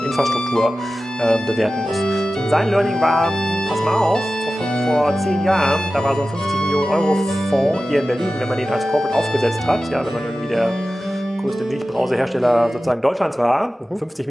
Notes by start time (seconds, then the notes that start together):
Already playing: B2 B3 G4 D5 E6
0.12 D6
0.56 C6
0.79 B5
1.01 A5
1.67 G5
1.85 G2 B3 G4 D5
1.90 G2 E5
2.34 A2 F#5
2.79 B2 G5
3.23 G2 A5
3.65 A3 E4 C#5
3.69 A2 B5
4.13 A3 A5
4.57 B2 D4 B4 F#5
5.04 G2 G5
5.49 F#2 A5
5.93 A2 B5
6.36 G2 D4 B4 C#6
6.82 G3 B5
7.27 G2 B3 B4 D5
7.74 B2 E5
8.17 A2 D4 A4 F#5
8.65 A3 G5
9.10 A2 C#4 A4 A5
9.58 E2 F#5
9.82 E5
10.03 D3 D4 A4 D5
10.52 F#3
11.00 G3
11.47 A3
11.94 F#3
12.41 E3
12.87 G2 D5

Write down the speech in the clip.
Infrastruktur äh, bewerten muss. So ein sein Learning war, hm, pass mal auf, vor, vor zehn Jahren, da war so ein 50 Millionen Euro Fonds mhm. hier in Berlin, wenn man den als Corporate aufgesetzt hat, ja, wenn man irgendwie der größte Milchbrausehersteller sozusagen Deutschlands war, 50 mhm.